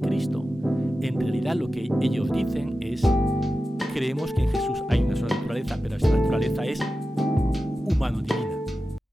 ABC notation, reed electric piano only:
X:1
M:4/4
L:1/16
Q:"Swing 16ths" 1/4=80
K:G
V:1 name="Reed electric piano"
[A,,D,G,B,CE]3 [A,,D,G,B,CE]3 [A,,D,G,B,CF]4 [A,,D,G,B,CE]2 [D,,C,=F,^F,A,B,E]4 | [D,G,A,B,E]6- [D,G,A,B,E] z3 [D,G,A,B,E]4- [D,G,A,B,E] z | [D,G,A,CE]4- [D,G,A,CE] z [D,G,A,C_E=E]6- [D,G,A,C_E=E] z3 |]